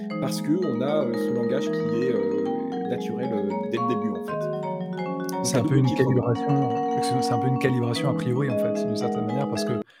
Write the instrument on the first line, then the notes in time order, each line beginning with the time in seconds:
marimba
0.10 E3 D#4 C5
0.22 G#3
0.36 A#3
0.49 G#3
0.62 G#3 D#4 A#4
0.75 A#3
0.88 G#3 F4 C#5
1.01 A#3 D#4 C5
1.14 G#3 D#4 A#4
1.21 D#4 A#4
1.28 A#3 D#4 A#4
1.35 D#4 A#4
1.41 G#3 A#4
1.47 D#4 A#4
1.54 A#3 D#4
1.58 A#4
1.64 E3 D#4 A#4
1.71 D#4 A#4
1.79 A#3 D#4 A#4
1.86 D#4 A#4
1.94 C4 D#4 A#4
2.02 D#4 A#4
2.07 A#3 D#4 A#4
2.16 A#3 D#4 A#4
2.23 D#4 A#4
2.31 C4 D#4 A#4
2.38 A#4
2.46 A#3 A#4 G5
2.59 C4
2.72 F#3 A#4 F#5
2.85 G#4
2.98 G#3
3.11 F#3
3.23 G#3 C#5 G#5
3.37 G#4
3.50 A#3 C#5 A#5
3.63 G#4
3.77 A#3 F5 C#6
3.90 G#4
4.02 A#3
4.15 G#4
4.28 D#3 D#5 C6
4.41 F#4
4.53 F#3
4.63 C#5 A#5
4.67 F3
4.80 F#3
4.93 F#4
4.97 C5 G#5
5.06 C#4
5.20 F#4
5.32 F#3 C#5 A#5
5.46 A#3
5.59 C#4
5.72 C4
5.84 A#3 C5 G#5
5.98 C#4
6.10 A#3
6.23 C#4
6.35 A#3 A#4 F#5
6.42 A#4 F#5
6.49 C#4 A#4 F#5
6.56 A#4 F#5
6.62 A#3 A#4 F#5
6.70 A#4 F#5
6.75 C#4 A#4 F#5
6.83 A#4 F#5
6.88 A#3 F#5
6.93 A#4
6.98 A#4 F#5
7.02 C#4 F#5
7.07 A#4
7.12 A#3 A#4 F#5
7.19 A#4 F#5
7.25 C#4 A#4 F#5
7.33 F#5
7.43 A#3
7.56 C#4
7.69 A#3
7.83 C#4
7.96 E3 D#4 B4
8.09 G#3
8.23 D#4
8.36 C#4
8.50 G#3 G#4 D#5
8.62 D#4
8.75 G#3 G#4 E5
8.88 D#4
9.01 G#3 A#4 F#5
9.15 D#4
9.29 G#3 B4 G#5
9.42 D#4
9.55 G#3 G#4 E5
9.68 D#4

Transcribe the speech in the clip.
parce qu'on a euh, ce langage qui est naturel dès le début, en fait. C'est un peu une calibration, euh, c'est un peu une calibration a priori en fait, d'une certaine manière, parce que